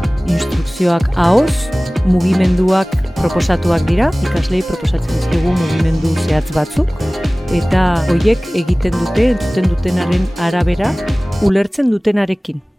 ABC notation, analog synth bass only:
X:1
M:4/4
L:1/16
Q:"Swing 16ths" 1/4=125
K:Fm
V:1 name="Analog synth bass" clef=bass
D,, D,, D,,3 z3 C,, B,,, B,,,3 z C,, z | F,, F,, F,,3 z3 F,,, z E,, F,,, F,,,3 F,,, | D,, D,, D,,3 z3 C,, B,,, B,,,2 E,, C,, G,, G,, | F,, F,, F,,3 z3 F,,, z E,, F,,, F,,,3 F,,, |
D,, D,, D,,3 z3 C,, B,,, B,,,3 z C,, z | F,, F,, F,,3 z3 F,,, z E,, F,,, F,,,3 F,,, |]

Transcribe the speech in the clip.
instrukzioak ahoz, mugimenduak proposatuak dira, ikaslei proposatzen izkigu mugimendu zehatz batzuk, eta hoiek egiten dute, entzuten dutenaren arabera, ulertzen dutenarekin